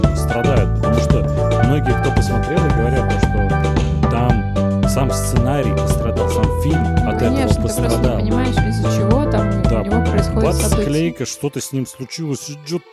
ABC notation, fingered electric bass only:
X:1
M:4/4
L:1/16
Q:1/4=112
K:G
V:1 name="Fingered electric bass" clef=bass
D,,2 z A,,,3 D,,2 D,,2 A,,,6 | G,,,2 z D,,3 G,,,2 G,,,2 D,,6 | G,,,2 G,,3 G,,,3 G,,, z D,,3 E,,,3 | E,,,2 E,,3 E,,,3 E,,, z B,,,3 G,,,3 |
A,,,2 A,,3 A,,,3 A,,, z E,,3 ^C,,3 | z16 |]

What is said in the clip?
бы страдают, потому что многие, кто посмотрел и говорят то, что там сам сценарий пострадал, сам фильм ну, от конечно, этого пострадал. ты просто не понимаешь, из-за чего там да, у него происходит бац, событие. склейка, что-то с ним случилось, идет